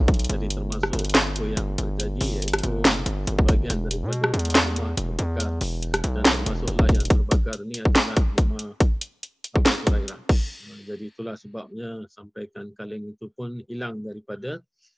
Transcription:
Already playing: B1
0.08 kick, closed hi-hat
0.14 closed hi-hat
0.19 closed hi-hat
0.24 closed hi-hat
0.29 G1, closed hi-hat
0.50 closed hi-hat
0.72 F#1, closed hi-hat
0.83 cross-stick
0.93 G1, closed hi-hat
0.99 closed hi-hat
1.05 closed hi-hat
1.09 closed hi-hat
1.15 snare, clap, closed hi-hat
1.36 closed hi-hat
1.57 G1, closed hi-hat
1.78 G1, closed hi-hat
2.00 closed hi-hat
2.21 G1, open hi-hat
2.42 closed hi-hat
2.48 closed hi-hat
2.53 cross-stick, closed hi-hat
2.59 closed hi-hat
2.63 G1, closed hi-hat
2.85 F#1, snare, clap, closed hi-hat
3.06 G1, closed hi-hat
3.27 G1, closed hi-hat
3.39 kick
3.48 kick, closed hi-hat
3.70 E1, closed hi-hat
3.91 closed hi-hat
4.02 B2
4.13 closed hi-hat
4.24 cross-stick
4.34 E2, closed hi-hat
4.39 closed hi-hat
4.45 closed hi-hat
4.50 closed hi-hat
4.55 snare, clap, closed hi-hat
4.76 closed hi-hat
4.97 E1, closed hi-hat
5.19 E2, closed hi-hat
5.40 closed hi-hat
5.61 E1, open hi-hat
5.82 closed hi-hat
5.94 cross-stick, closed hi-hat
6.04 B1, closed hi-hat
6.25 snare, clap, closed hi-hat
6.46 E1, closed hi-hat
6.68 E1, closed hi-hat
6.79 kick
6.89 kick, closed hi-hat
6.95 closed hi-hat
7.00 closed hi-hat
7.05 closed hi-hat
7.10 kick, closed hi-hat
7.31 kick, closed hi-hat
7.53 closed hi-hat
7.74 closed hi-hat
7.85 kick
7.95 snare, clap, closed hi-hat
8.17 kick, closed hi-hat
8.38 kick, closed hi-hat
8.59 closed hi-hat
8.80 kick, closed hi-hat
9.01 closed hi-hat
9.23 closed hi-hat
9.44 closed hi-hat
9.56 kick
9.66 snare, clap, closed hi-hat
9.87 kick, closed hi-hat
10.08 closed hi-hat
10.29 kick, crash

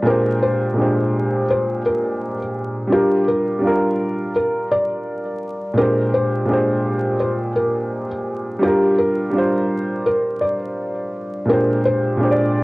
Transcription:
0.02 A#2 G#3 D4
0.07 G4 A#4 C5
0.42 C5
0.74 A#2 G#3
0.78 D4 G4 C5
1.50 C5
1.86 A#4
2.87 G3 D4
2.93 F4 G4 A#4
3.28 A#4
3.59 G3 D4
3.65 F4 A#4
4.36 A#4
4.71 D5
5.73 A#2 G#3 D4
5.77 G4 A#4 C5
6.14 C5
6.45 A#2 G#3 D4
6.51 G4 C5
7.20 C5
7.56 A#4
8.59 G3 D4 G4
8.64 F4 A#4
8.99 A#4
9.30 G3 D4
9.35 F4 C5
10.06 A#4
10.41 D5
11.45 A#2 G#3 D4
11.49 G4 A#4 C5
11.85 C5
12.17 A#2 G#3 D4
12.23 G4 C5
12.31 D5

